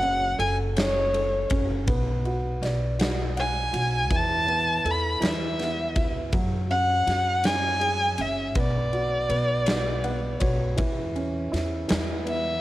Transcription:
0.00 0.36 F#1 loud
0.00 1.84 F#3 medium
0.00 0.75 C#4 soft
0.00 0.36 F#5 loud
0.00 ride soft
0.39 1.47 F#1 loud
0.39 1.13 A4 medium
0.39 0.56 G#5 medium
0.39 ride medium
0.77 1.49 C#4 medium
0.77 1.57 C#5 medium
0.77 snare loud
0.77 ride medium
1.14 1.86 A4 medium
1.14 ride medium
1.50 1.88 F#1 medium
1.50 1.87 C#4 medium
1.50 kick loud
1.50 ride medium
1.88 2.58 B1 loud
1.88 4.06 B3 medium
1.88 kick loud
1.88 ride medium
2.25 2.97 F#4 medium
2.25 ride soft
2.62 3.69 B1 medium
2.62 4.07 D5 medium
2.62 snare soft
2.62 ride medium
2.99 3.71 F#4 medium
2.99 snare medium
2.99 ride medium
3.37 4.09 F#5 medium
3.37 4.17 G#5 medium
3.37 ride soft
3.73 4.11 B1 medium
3.73 4.09 F#4 medium
3.73 ride medium
4.11 4.81 E2 medium
4.11 5.19 E3 medium
4.11 kick loud
4.11 ride medium
4.15 4.92 A5 loud
4.47 5.19 B3 medium
4.47 ride soft
4.85 5.20 E2 medium
4.85 5.21 A4 medium
4.85 ride medium
4.91 5.28 B5 medium
5.20 5.97 E2 medium
5.20 6.29 E3 medium
5.20 snare medium
5.20 ride medium
5.27 6.08 E5 medium
5.59 6.31 B3 soft
5.59 snare soft
5.59 ride soft
5.96 6.31 C#2 medium
5.96 6.32 E4 soft
5.96 kick medium
5.96 ride medium
6.33 7.04 F#2 loud
6.33 8.52 F#3 medium
6.33 kick loud
6.33 ride medium
6.70 7.42 C#4 soft
6.70 7.47 F#5 medium
6.70 ride soft
7.07 8.15 F#2 medium
7.07 8.52 F#4 medium
7.07 snare soft
7.07 ride medium
7.44 8.17 C#4 soft
7.44 8.23 G#5 loud
7.44 snare medium
7.44 ride medium
7.79 8.53 G#4 medium
7.79 ride soft
8.18 8.56 F#1 medium
8.18 8.54 C#4 medium
8.18 8.61 E5 medium
8.18 ride medium
8.55 9.26 B1 loud
8.55 9.28 B3 medium
8.55 kick loud
8.55 ride medium
8.59 10.43 D5 medium
8.92 9.65 F#4 medium
8.92 ride soft
9.29 10.37 B1 medium
9.29 10.02 B3 medium
9.29 ride medium
9.66 10.39 F#4 soft
9.66 snare loud
9.66 ride medium
10.04 10.76 B3 medium
10.04 10.39 F#5 medium
10.04 ride soft
10.40 10.77 B1 medium
10.40 10.77 F#4 medium
10.40 10.75 C#5 medium
10.40 kick medium
10.40 ride medium
10.77 11.49 E2 loud
10.77 11.86 E3 medium
10.77 kick loud
10.77 ride medium
11.16 11.88 C#4 medium
11.16 ride soft
11.52 11.88 E2 medium
11.52 11.88 E4 medium
11.52 snare soft
11.52 ride medium
11.88 12.60 E2 medium
11.88 12.61 E3 medium
11.88 snare loud
11.88 ride medium
12.25 12.61 B3 soft
12.25 ride soft
12.29 12.61 E5 medium

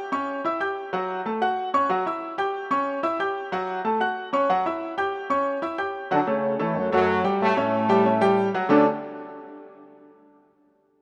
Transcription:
0.12 0.38 C#4 medium
0.12 0.39 C#5 medium
0.12 0.39 C#6 medium
0.45 0.58 E4 medium
0.45 0.58 E5 medium
0.45 0.58 E6 medium
0.60 0.87 G4 medium
0.60 0.87 G5 medium
0.60 0.87 G6 medium
0.93 1.19 F#3 medium
0.93 1.19 F#4 medium
0.93 1.20 F#5 medium
1.26 1.39 A3 medium
1.26 1.39 A4 medium
1.26 1.39 A5 medium
1.42 1.68 F#4 medium
1.42 1.68 F#5 medium
1.42 1.68 F#6 medium
1.74 1.87 C#4 medium
1.74 1.87 C#5 medium
1.74 1.87 C#6 medium
1.89 2.03 F#3 medium
1.89 2.03 F#4 medium
1.89 2.03 F#5 medium
2.06 2.33 E4 medium
2.06 2.33 E5 medium
2.06 2.33 E6 medium
2.38 2.65 G4 medium
2.38 2.65 G5 medium
2.38 2.65 G6 medium
2.71 2.97 C#4 medium
2.71 2.97 C#5 medium
2.71 2.97 C#6 medium
3.03 3.16 E4 medium
3.03 3.16 E5 medium
3.03 3.17 E6 medium
3.19 3.46 G4 medium
3.19 3.46 G5 medium
3.19 3.46 G6 medium
3.52 3.78 F#3 medium
3.52 3.79 F#4 medium
3.52 3.79 F#5 medium
3.85 3.98 A3 medium
3.85 3.98 A4 medium
3.85 3.98 A5 medium
4.00 4.27 F#4 medium
4.00 4.27 F#5 medium
4.00 4.27 F#6 medium
4.33 4.46 C#4 medium
4.33 4.46 C#5 medium
4.33 4.46 C#6 medium
4.49 4.62 F#3 medium
4.49 4.63 F#4 medium
4.49 4.63 F#5 medium
4.66 4.92 E4 medium
4.66 4.92 E5 medium
4.66 4.92 E6 medium
4.98 5.24 G4 medium
4.98 5.24 G5 medium
4.98 5.24 G6 medium
5.30 5.56 C#4 medium
5.30 5.56 C#5 medium
5.30 5.57 C#6 medium
5.62 5.75 E4 medium
5.62 5.75 E5 medium
5.62 5.76 E6 medium
5.78 6.05 G4 medium
5.78 6.05 G5 medium
5.78 6.05 G6 medium
6.11 6.19 D3 medium
6.11 6.24 F#3 medium
6.11 6.20 D4 medium
6.11 6.24 F#4 medium
6.11 6.24 F#5 medium
6.27 6.58 C#3 medium
6.27 6.53 A3 medium
6.27 6.58 C#4 medium
6.27 6.53 A4 medium
6.27 6.54 C#5 medium
6.59 6.76 E3 loud
6.59 6.86 A3 medium
6.59 6.76 E4 medium
6.59 6.86 A4 medium
6.59 6.86 C#5 medium
6.77 6.91 F#2 medium
6.77 6.91 F#3 loud
6.92 7.22 F#2 medium
6.92 7.22 F#3 loud
6.92 7.18 A3 medium
6.92 7.18 A4 medium
6.92 7.19 C#5 medium
7.24 7.50 G3 medium
7.24 7.51 G4 medium
7.24 7.51 G5 medium
7.41 7.56 A2 loud
7.41 7.56 A3 loud
7.57 8.50 A2 medium
7.57 8.50 A3 loud
7.57 7.83 C#4 medium
7.57 7.83 C#5 medium
7.57 7.83 E5 medium
7.89 8.02 G3 loud
7.89 8.02 G4 medium
7.89 8.02 G5 medium
8.05 8.18 C#4 medium
8.05 8.18 C#5 medium
8.05 8.19 E5 medium
8.21 8.47 G3 loud
8.21 8.48 G4 medium
8.21 8.48 G5 loud
8.54 8.67 F#3 medium
8.54 8.67 F#4 medium
8.54 8.67 F#5 medium
8.69 8.84 D3 medium
8.69 8.84 A3 medium
8.69 8.84 C#4 medium
8.69 8.84 D4 medium
8.69 8.85 D4 loud
8.69 8.85 F#4 medium
8.69 8.85 A4 loud

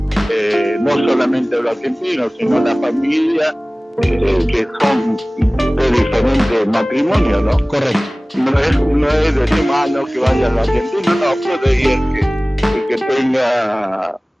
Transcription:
0.00 0.25 G1 loud
0.00 0.84 A3 medium
0.00 0.88 C4 medium
0.00 0.90 D#4 medium
0.00 0.53 G4 medium
0.00 0.92 G4 medium
0.11 closed hi-hat medium
0.17 snare loud
0.17 clap medium
0.50 2.83 F4 medium
0.50 shaker soft
0.86 2.40 A3 medium
0.90 2.43 C4 medium
0.94 2.46 D4 medium
0.99 2.48 F4 medium
2.42 3.97 A3 medium
2.46 3.99 C4 medium
2.51 4.02 D4 medium
2.55 4.04 F4 medium
3.98 5.53 A#3 medium
4.02 4.54 G1 loud
4.02 5.52 C4 medium
4.02 kick loud
4.02 closed hi-hat medium
4.06 5.58 F4 medium
4.10 5.60 A4 medium
4.40 shaker soft
4.80 5.55 A4 medium
4.80 snare loud
4.80 closed hi-hat medium
4.84 clap medium
5.18 shaker soft
5.42 5.56 A#1 loud
5.42 kick medium
5.54 7.08 C4 medium
5.58 5.92 F1 loud
5.58 7.11 D#4 medium
5.58 5.68 D5 loud
5.58 closed hi-hat medium
5.62 7.13 G4 medium
5.67 7.16 A4 medium
5.93 5.97 B4 medium
5.93 shaker medium
5.98 6.49 G1 loud
5.98 6.74 C5 loud
5.98 kick loud
6.34 closed hi-hat medium
6.40 snare loud
6.40 clap medium
6.73 7.15 C5 medium
6.73 shaker medium
7.09 8.64 C4 medium
7.14 7.66 A#1 loud
7.14 8.67 D4 medium
7.14 8.67 D5 medium
7.14 kick loud
7.14 closed hi-hat medium
7.18 8.69 F4 medium
7.22 8.71 A4 medium
7.51 kick medium
7.51 shaker soft
7.91 snare loud
7.91 closed hi-hat medium
7.96 clap medium
8.30 shaker soft
8.34 snare soft
8.54 8.68 G1 medium
8.54 kick medium
8.66 10.21 C4 medium
8.70 9.03 A1 loud
8.70 10.23 D4 medium
8.70 kick medium
8.70 closed hi-hat medium
8.74 10.25 F4 medium
8.78 10.27 A4 medium
9.10 9.60 A1 medium
9.10 shaker soft
9.47 10.04 F4 medium
9.47 closed hi-hat medium
9.52 snare loud
9.52 clap medium
9.85 shaker soft
10.04 10.24 D#4 medium
10.22 11.77 A#3 medium
10.26 10.78 G1 loud
10.26 11.76 C4 medium
10.26 10.68 G4 medium
10.26 kick loud
10.26 closed hi-hat loud
10.30 11.81 F4 medium
10.35 11.83 A4 medium
10.64 shaker soft
10.68 11.07 A4 medium
11.04 11.46 F4 medium
11.04 snare loud
11.04 closed hi-hat medium
11.08 clap medium
11.42 11.84 G4 medium
11.42 shaker soft
11.66 11.80 A1 loud
11.66 kick medium
11.78 13.29 C4 medium
11.82 12.15 F1 loud
11.82 13.29 D#4 medium
11.82 13.29 G4 medium
11.82 12.23 A4 medium
11.82 closed hi-hat medium
12.21 12.72 G1 loud
12.21 12.62 G4 medium
12.21 kick loud
12.21 shaker soft
12.58 closed hi-hat medium
12.63 13.01 A4 medium
12.63 snare loud
12.63 clap loud
12.97 shaker soft
13.01 13.29 G4 medium

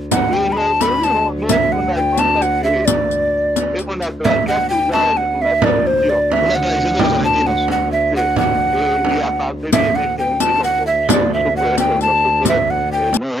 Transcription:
0.00 4.24 D2 medium
0.11 0.35 F#5 medium
0.11 riq medium
0.11 frame drum medium
0.33 0.54 G5 medium
0.33 frame drum soft
0.52 0.59 B5 medium
0.57 0.83 A5 medium
0.81 1.05 B5 loud
0.81 riq soft
0.81 frame drum medium
1.03 1.27 A5 medium
1.03 riq soft
1.49 1.74 E5 medium
1.49 riq medium
1.49 frame drum medium
1.72 1.95 F#5 medium
1.72 frame drum soft
1.96 2.20 G5 medium
2.17 2.43 A5 loud
2.17 riq soft
2.17 frame drum medium
2.42 2.63 F#5 medium
2.42 riq soft
2.64 2.87 E5 medium
2.85 3.78 D5 medium
2.85 riq medium
2.85 frame drum medium
3.11 riq soft
3.11 frame drum soft
3.56 riq soft
3.56 frame drum medium
3.79 riq soft
3.79 frame drum soft
4.02 riq soft
4.02 frame drum soft
4.24 9.72 D2 medium
4.24 4.46 E5 medium
4.24 frame drum medium
4.48 4.69 F#5 medium
4.48 frame drum soft
4.70 4.92 G5 medium
4.93 5.18 A5 medium
4.93 frame drum medium
5.17 5.43 F#5 medium
5.42 5.66 E5 loud
5.62 5.88 D5 medium
5.62 frame drum medium
5.85 6.11 C5 medium
5.85 frame drum soft
6.10 6.34 D5 medium
6.32 6.57 E5 medium
6.32 frame drum medium
6.55 7.02 F#5 medium
6.99 7.23 G5 medium
6.99 frame drum medium
7.23 7.48 A5 medium
7.23 frame drum soft
7.47 7.69 F#5 medium
7.68 7.91 F#5 medium
7.68 frame drum medium
7.92 8.13 E5 medium
8.16 8.36 F#5 medium
8.36 9.47 F#5 medium
8.36 frame drum medium
8.59 frame drum soft
8.82 frame drum soft
9.05 frame drum medium
9.72 13.17 D2 medium
9.72 9.97 E5 medium
9.72 riq medium
9.72 frame drum medium
9.95 10.18 F#5 medium
9.95 frame drum soft
10.19 10.42 G5 medium
10.40 10.64 A5 medium
10.40 riq soft
10.40 frame drum medium
10.64 10.85 F#5 loud
10.64 riq soft
10.87 11.08 E5 medium
11.09 11.32 D5 medium
11.09 riq medium
11.09 frame drum loud
11.32 11.54 E5 medium
11.32 frame drum soft
11.57 11.77 F#5 medium
11.77 11.99 G5 medium
11.77 riq soft
11.77 frame drum medium
12.01 12.43 A5 loud
12.01 riq soft
12.45 12.72 E5 medium
12.45 riq medium
12.45 frame drum medium
12.68 12.92 F#5 medium
12.68 frame drum soft
12.93 13.17 G5 medium
13.13 riq soft
13.13 frame drum medium

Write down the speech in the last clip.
Y nos reunimos no es una cosa que es una tra- casi ya es una tradición Una tradición de los argentinos. Sí, eh, y aparte viene gente, como su- supuesto, nosotros eh, nos